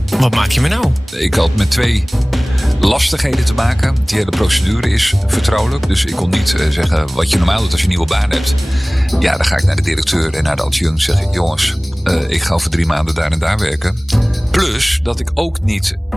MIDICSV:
0, 0, Header, 1, 3, 480
1, 0, Start_track
1, 0, Tempo, 500000
1, 800, Time_signature, 4, 2, 24, 8
1, 14220, End_track
2, 0, Start_track
2, 0, Title_t, "Sub bass"
2, 0, Program_c, 0, 38
2, 446, Note_on_c, 0, 37, 94
2, 750, Note_off_c, 0, 37, 0
2, 799, Note_on_c, 0, 37, 97
2, 891, Note_off_c, 0, 37, 0
2, 1166, Note_on_c, 0, 37, 95
2, 1470, Note_off_c, 0, 37, 0
2, 1520, Note_on_c, 0, 37, 96
2, 1831, Note_off_c, 0, 37, 0
2, 1885, Note_on_c, 0, 37, 99
2, 1968, Note_off_c, 0, 37, 0
2, 2366, Note_on_c, 0, 37, 102
2, 2670, Note_off_c, 0, 37, 0
2, 2719, Note_on_c, 0, 37, 97
2, 2811, Note_off_c, 0, 37, 0
2, 3086, Note_on_c, 0, 37, 91
2, 3390, Note_off_c, 0, 37, 0
2, 3439, Note_on_c, 0, 37, 93
2, 3751, Note_off_c, 0, 37, 0
2, 3805, Note_on_c, 0, 37, 96
2, 3888, Note_off_c, 0, 37, 0
2, 4285, Note_on_c, 0, 37, 104
2, 4590, Note_off_c, 0, 37, 0
2, 4640, Note_on_c, 0, 37, 99
2, 4731, Note_off_c, 0, 37, 0
2, 5006, Note_on_c, 0, 37, 97
2, 5310, Note_off_c, 0, 37, 0
2, 5360, Note_on_c, 0, 37, 96
2, 5671, Note_off_c, 0, 37, 0
2, 5726, Note_on_c, 0, 37, 98
2, 5809, Note_off_c, 0, 37, 0
2, 6206, Note_on_c, 0, 37, 103
2, 6510, Note_off_c, 0, 37, 0
2, 6560, Note_on_c, 0, 37, 98
2, 6651, Note_off_c, 0, 37, 0
2, 6926, Note_on_c, 0, 37, 94
2, 7230, Note_off_c, 0, 37, 0
2, 7280, Note_on_c, 0, 37, 97
2, 7591, Note_off_c, 0, 37, 0
2, 7646, Note_on_c, 0, 37, 98
2, 7728, Note_off_c, 0, 37, 0
2, 8125, Note_on_c, 0, 37, 93
2, 8429, Note_off_c, 0, 37, 0
2, 8479, Note_on_c, 0, 37, 83
2, 12296, Note_off_c, 0, 37, 0
2, 12319, Note_on_c, 0, 37, 83
2, 14220, Note_off_c, 0, 37, 0
2, 14220, End_track
3, 0, Start_track
3, 0, Title_t, "Drums"
3, 79, Note_on_c, 9, 46, 108
3, 175, Note_off_c, 9, 46, 0
3, 205, Note_on_c, 9, 42, 37
3, 301, Note_off_c, 9, 42, 0
3, 316, Note_on_c, 9, 38, 110
3, 319, Note_on_c, 9, 36, 118
3, 319, Note_on_c, 9, 42, 88
3, 412, Note_off_c, 9, 38, 0
3, 415, Note_off_c, 9, 36, 0
3, 415, Note_off_c, 9, 42, 0
3, 445, Note_on_c, 9, 42, 36
3, 541, Note_off_c, 9, 42, 0
3, 558, Note_on_c, 9, 46, 106
3, 654, Note_off_c, 9, 46, 0
3, 685, Note_on_c, 9, 42, 36
3, 781, Note_off_c, 9, 42, 0
3, 798, Note_on_c, 9, 42, 85
3, 799, Note_on_c, 9, 36, 119
3, 894, Note_off_c, 9, 42, 0
3, 895, Note_off_c, 9, 36, 0
3, 925, Note_on_c, 9, 42, 38
3, 1021, Note_off_c, 9, 42, 0
3, 1039, Note_on_c, 9, 46, 106
3, 1135, Note_off_c, 9, 46, 0
3, 1164, Note_on_c, 9, 42, 35
3, 1260, Note_off_c, 9, 42, 0
3, 1275, Note_on_c, 9, 38, 108
3, 1278, Note_on_c, 9, 42, 84
3, 1280, Note_on_c, 9, 36, 112
3, 1371, Note_off_c, 9, 38, 0
3, 1374, Note_off_c, 9, 42, 0
3, 1376, Note_off_c, 9, 36, 0
3, 1405, Note_on_c, 9, 42, 38
3, 1501, Note_off_c, 9, 42, 0
3, 1519, Note_on_c, 9, 46, 104
3, 1615, Note_off_c, 9, 46, 0
3, 1645, Note_on_c, 9, 42, 36
3, 1741, Note_off_c, 9, 42, 0
3, 1759, Note_on_c, 9, 36, 113
3, 1759, Note_on_c, 9, 42, 85
3, 1855, Note_off_c, 9, 36, 0
3, 1855, Note_off_c, 9, 42, 0
3, 1885, Note_on_c, 9, 42, 38
3, 1981, Note_off_c, 9, 42, 0
3, 1999, Note_on_c, 9, 46, 106
3, 2095, Note_off_c, 9, 46, 0
3, 2125, Note_on_c, 9, 42, 36
3, 2221, Note_off_c, 9, 42, 0
3, 2236, Note_on_c, 9, 38, 111
3, 2239, Note_on_c, 9, 42, 86
3, 2240, Note_on_c, 9, 36, 115
3, 2332, Note_off_c, 9, 38, 0
3, 2335, Note_off_c, 9, 42, 0
3, 2336, Note_off_c, 9, 36, 0
3, 2365, Note_on_c, 9, 42, 37
3, 2461, Note_off_c, 9, 42, 0
3, 2479, Note_on_c, 9, 46, 109
3, 2575, Note_off_c, 9, 46, 0
3, 2605, Note_on_c, 9, 42, 37
3, 2701, Note_off_c, 9, 42, 0
3, 2719, Note_on_c, 9, 42, 89
3, 2720, Note_on_c, 9, 36, 116
3, 2815, Note_off_c, 9, 42, 0
3, 2816, Note_off_c, 9, 36, 0
3, 2845, Note_on_c, 9, 42, 41
3, 2941, Note_off_c, 9, 42, 0
3, 2958, Note_on_c, 9, 46, 105
3, 3054, Note_off_c, 9, 46, 0
3, 3084, Note_on_c, 9, 42, 36
3, 3180, Note_off_c, 9, 42, 0
3, 3195, Note_on_c, 9, 38, 108
3, 3198, Note_on_c, 9, 42, 88
3, 3200, Note_on_c, 9, 36, 108
3, 3291, Note_off_c, 9, 38, 0
3, 3294, Note_off_c, 9, 42, 0
3, 3296, Note_off_c, 9, 36, 0
3, 3324, Note_on_c, 9, 42, 37
3, 3420, Note_off_c, 9, 42, 0
3, 3438, Note_on_c, 9, 46, 97
3, 3534, Note_off_c, 9, 46, 0
3, 3565, Note_on_c, 9, 42, 37
3, 3661, Note_off_c, 9, 42, 0
3, 3679, Note_on_c, 9, 42, 87
3, 3680, Note_on_c, 9, 36, 113
3, 3775, Note_off_c, 9, 42, 0
3, 3776, Note_off_c, 9, 36, 0
3, 3805, Note_on_c, 9, 42, 39
3, 3901, Note_off_c, 9, 42, 0
3, 3919, Note_on_c, 9, 46, 105
3, 4015, Note_off_c, 9, 46, 0
3, 4045, Note_on_c, 9, 42, 38
3, 4141, Note_off_c, 9, 42, 0
3, 4156, Note_on_c, 9, 38, 106
3, 4160, Note_on_c, 9, 36, 109
3, 4160, Note_on_c, 9, 42, 87
3, 4252, Note_off_c, 9, 38, 0
3, 4256, Note_off_c, 9, 36, 0
3, 4256, Note_off_c, 9, 42, 0
3, 4286, Note_on_c, 9, 42, 37
3, 4382, Note_off_c, 9, 42, 0
3, 4400, Note_on_c, 9, 46, 100
3, 4496, Note_off_c, 9, 46, 0
3, 4526, Note_on_c, 9, 42, 40
3, 4622, Note_off_c, 9, 42, 0
3, 4640, Note_on_c, 9, 36, 110
3, 4640, Note_on_c, 9, 42, 94
3, 4736, Note_off_c, 9, 36, 0
3, 4736, Note_off_c, 9, 42, 0
3, 4766, Note_on_c, 9, 42, 40
3, 4862, Note_off_c, 9, 42, 0
3, 4879, Note_on_c, 9, 46, 102
3, 4975, Note_off_c, 9, 46, 0
3, 5006, Note_on_c, 9, 42, 39
3, 5102, Note_off_c, 9, 42, 0
3, 5117, Note_on_c, 9, 38, 113
3, 5120, Note_on_c, 9, 36, 109
3, 5120, Note_on_c, 9, 42, 88
3, 5213, Note_off_c, 9, 38, 0
3, 5216, Note_off_c, 9, 36, 0
3, 5216, Note_off_c, 9, 42, 0
3, 5247, Note_on_c, 9, 42, 39
3, 5343, Note_off_c, 9, 42, 0
3, 5360, Note_on_c, 9, 46, 103
3, 5456, Note_off_c, 9, 46, 0
3, 5486, Note_on_c, 9, 42, 38
3, 5582, Note_off_c, 9, 42, 0
3, 5600, Note_on_c, 9, 36, 110
3, 5600, Note_on_c, 9, 42, 90
3, 5696, Note_off_c, 9, 36, 0
3, 5696, Note_off_c, 9, 42, 0
3, 5726, Note_on_c, 9, 42, 40
3, 5822, Note_off_c, 9, 42, 0
3, 5840, Note_on_c, 9, 46, 102
3, 5936, Note_off_c, 9, 46, 0
3, 5966, Note_on_c, 9, 42, 38
3, 6062, Note_off_c, 9, 42, 0
3, 6076, Note_on_c, 9, 38, 116
3, 6079, Note_on_c, 9, 42, 96
3, 6080, Note_on_c, 9, 36, 109
3, 6172, Note_off_c, 9, 38, 0
3, 6175, Note_off_c, 9, 42, 0
3, 6176, Note_off_c, 9, 36, 0
3, 6206, Note_on_c, 9, 42, 39
3, 6302, Note_off_c, 9, 42, 0
3, 6319, Note_on_c, 9, 46, 100
3, 6415, Note_off_c, 9, 46, 0
3, 6445, Note_on_c, 9, 42, 38
3, 6541, Note_off_c, 9, 42, 0
3, 6559, Note_on_c, 9, 42, 91
3, 6560, Note_on_c, 9, 36, 116
3, 6655, Note_off_c, 9, 42, 0
3, 6656, Note_off_c, 9, 36, 0
3, 6685, Note_on_c, 9, 42, 41
3, 6781, Note_off_c, 9, 42, 0
3, 6800, Note_on_c, 9, 46, 101
3, 6896, Note_off_c, 9, 46, 0
3, 6926, Note_on_c, 9, 42, 38
3, 7022, Note_off_c, 9, 42, 0
3, 7036, Note_on_c, 9, 38, 117
3, 7039, Note_on_c, 9, 42, 93
3, 7040, Note_on_c, 9, 36, 112
3, 7132, Note_off_c, 9, 38, 0
3, 7135, Note_off_c, 9, 42, 0
3, 7136, Note_off_c, 9, 36, 0
3, 7166, Note_on_c, 9, 46, 58
3, 7262, Note_off_c, 9, 46, 0
3, 7279, Note_on_c, 9, 46, 102
3, 7375, Note_off_c, 9, 46, 0
3, 7405, Note_on_c, 9, 42, 41
3, 7501, Note_off_c, 9, 42, 0
3, 7519, Note_on_c, 9, 42, 94
3, 7615, Note_off_c, 9, 42, 0
3, 7645, Note_on_c, 9, 42, 41
3, 7741, Note_off_c, 9, 42, 0
3, 7760, Note_on_c, 9, 46, 100
3, 7856, Note_off_c, 9, 46, 0
3, 7886, Note_on_c, 9, 42, 41
3, 7982, Note_off_c, 9, 42, 0
3, 7997, Note_on_c, 9, 38, 121
3, 8000, Note_on_c, 9, 42, 95
3, 8093, Note_off_c, 9, 38, 0
3, 8096, Note_off_c, 9, 42, 0
3, 8126, Note_on_c, 9, 42, 40
3, 8222, Note_off_c, 9, 42, 0
3, 8240, Note_on_c, 9, 46, 105
3, 8336, Note_off_c, 9, 46, 0
3, 8366, Note_on_c, 9, 42, 42
3, 8462, Note_off_c, 9, 42, 0
3, 8483, Note_on_c, 9, 54, 40
3, 8579, Note_off_c, 9, 54, 0
3, 8609, Note_on_c, 9, 54, 22
3, 8705, Note_off_c, 9, 54, 0
3, 8723, Note_on_c, 9, 54, 74
3, 8819, Note_off_c, 9, 54, 0
3, 8849, Note_on_c, 9, 54, 29
3, 8945, Note_off_c, 9, 54, 0
3, 8963, Note_on_c, 9, 54, 40
3, 9059, Note_off_c, 9, 54, 0
3, 9089, Note_on_c, 9, 54, 20
3, 9185, Note_off_c, 9, 54, 0
3, 9203, Note_on_c, 9, 54, 77
3, 9299, Note_off_c, 9, 54, 0
3, 9329, Note_on_c, 9, 54, 31
3, 9425, Note_off_c, 9, 54, 0
3, 9444, Note_on_c, 9, 54, 41
3, 9540, Note_off_c, 9, 54, 0
3, 9569, Note_on_c, 9, 54, 21
3, 9665, Note_off_c, 9, 54, 0
3, 9683, Note_on_c, 9, 54, 74
3, 9779, Note_off_c, 9, 54, 0
3, 9809, Note_on_c, 9, 54, 31
3, 9905, Note_off_c, 9, 54, 0
3, 9923, Note_on_c, 9, 54, 41
3, 10019, Note_off_c, 9, 54, 0
3, 10049, Note_on_c, 9, 54, 20
3, 10145, Note_off_c, 9, 54, 0
3, 10162, Note_on_c, 9, 54, 72
3, 10258, Note_off_c, 9, 54, 0
3, 10288, Note_on_c, 9, 54, 31
3, 10384, Note_off_c, 9, 54, 0
3, 10402, Note_on_c, 9, 54, 39
3, 10498, Note_off_c, 9, 54, 0
3, 10528, Note_on_c, 9, 54, 20
3, 10624, Note_off_c, 9, 54, 0
3, 10642, Note_on_c, 9, 54, 69
3, 10738, Note_off_c, 9, 54, 0
3, 10768, Note_on_c, 9, 54, 28
3, 10864, Note_off_c, 9, 54, 0
3, 10882, Note_on_c, 9, 54, 38
3, 10978, Note_off_c, 9, 54, 0
3, 11008, Note_on_c, 9, 54, 20
3, 11104, Note_off_c, 9, 54, 0
3, 11122, Note_on_c, 9, 54, 70
3, 11218, Note_off_c, 9, 54, 0
3, 11249, Note_on_c, 9, 54, 28
3, 11345, Note_off_c, 9, 54, 0
3, 11363, Note_on_c, 9, 54, 38
3, 11459, Note_off_c, 9, 54, 0
3, 11489, Note_on_c, 9, 54, 20
3, 11585, Note_off_c, 9, 54, 0
3, 11602, Note_on_c, 9, 54, 69
3, 11698, Note_off_c, 9, 54, 0
3, 11729, Note_on_c, 9, 54, 30
3, 11825, Note_off_c, 9, 54, 0
3, 11842, Note_on_c, 9, 54, 39
3, 11938, Note_off_c, 9, 54, 0
3, 11968, Note_on_c, 9, 54, 20
3, 12064, Note_off_c, 9, 54, 0
3, 12082, Note_on_c, 9, 54, 71
3, 12178, Note_off_c, 9, 54, 0
3, 12209, Note_on_c, 9, 54, 30
3, 12305, Note_off_c, 9, 54, 0
3, 12323, Note_on_c, 9, 54, 39
3, 12419, Note_off_c, 9, 54, 0
3, 12449, Note_on_c, 9, 54, 20
3, 12545, Note_off_c, 9, 54, 0
3, 12563, Note_on_c, 9, 54, 70
3, 12659, Note_off_c, 9, 54, 0
3, 12689, Note_on_c, 9, 54, 28
3, 12785, Note_off_c, 9, 54, 0
3, 12803, Note_on_c, 9, 54, 39
3, 12899, Note_off_c, 9, 54, 0
3, 12929, Note_on_c, 9, 54, 20
3, 13025, Note_off_c, 9, 54, 0
3, 13043, Note_on_c, 9, 54, 73
3, 13139, Note_off_c, 9, 54, 0
3, 13169, Note_on_c, 9, 54, 28
3, 13265, Note_off_c, 9, 54, 0
3, 13283, Note_on_c, 9, 54, 39
3, 13379, Note_off_c, 9, 54, 0
3, 13409, Note_on_c, 9, 54, 21
3, 13505, Note_off_c, 9, 54, 0
3, 13522, Note_on_c, 9, 54, 72
3, 13618, Note_off_c, 9, 54, 0
3, 13648, Note_on_c, 9, 54, 28
3, 13744, Note_off_c, 9, 54, 0
3, 13763, Note_on_c, 9, 54, 39
3, 13859, Note_off_c, 9, 54, 0
3, 13889, Note_on_c, 9, 54, 19
3, 13985, Note_off_c, 9, 54, 0
3, 14002, Note_on_c, 9, 54, 72
3, 14098, Note_off_c, 9, 54, 0
3, 14129, Note_on_c, 9, 54, 30
3, 14220, Note_off_c, 9, 54, 0
3, 14220, End_track
0, 0, End_of_file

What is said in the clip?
wat maak je me nou? Ik had met twee lastigheden te maken. Die hele procedure is vertrouwelijk. Dus ik kon niet eh, zeggen wat je normaal doet als je een nieuwe baan hebt. Ja, dan ga ik naar de directeur en naar de adjunct zeg ik... jongens, eh, ik ga over drie maanden daar en daar werken. Plus dat ik ook niet